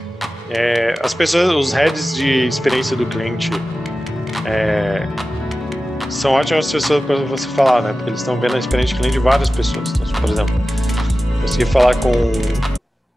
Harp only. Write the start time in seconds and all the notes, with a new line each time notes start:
2.20 D3
2.29 A2
2.41 F#3
2.50 D3
2.62 A3
2.82 A2
2.91 D3
3.03 A2
3.12 E3
3.24 A2
3.44 D3
3.54 A2
3.65 F#3
3.74 D3
3.86 A3
4.06 A2
4.16 D3
4.27 A2
4.36 E3
4.48 A2
4.69 D3
4.78 A2
4.89 F#3
4.98 D3
5.10 A3
5.31 A2
5.40 B3
5.51 F#3
5.60 C#4
5.72 F#3
5.93 B3
6.02 F#3
6.13 D4
6.22 B3
6.34 F#4
6.55 F#3
6.64 B3
6.75 F#3
6.85 C#4
6.96 F#3
7.17 B3
7.26 F#3
7.38 D4
7.47 B3
7.58 F#4
7.79 F#3
7.88 B3
8.00 F#3
8.09 B3
8.20 D4
8.29 F#4
8.41 B4
8.50 B4
8.62 D4
8.71 A3
8.82 E3
8.91 B3
9.03 E3
9.24 A3
9.33 E3
9.44 C#4
9.54 A3
9.65 E4
9.86 E3
9.95 A3
10.07 E3
10.16 B3
10.27 E3
10.48 A3
10.57 E3
10.69 C#4
10.78 A3
10.89 E4
11.10 E3
11.19 A3
11.31 E3
11.40 B3
11.51 E3
11.72 A3
11.81 E3
11.93 C#4
12.02 F#3
12.13 C#4
12.34 C#3
12.43 F#3
12.55 C#3
12.64 G#3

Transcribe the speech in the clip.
É, as pessoas, os heads de experiência do cliente, é, são ótimas pessoas para você falar, né? Porque eles estão vendo a experiência de cliente de várias pessoas. Então, por exemplo, conseguir falar com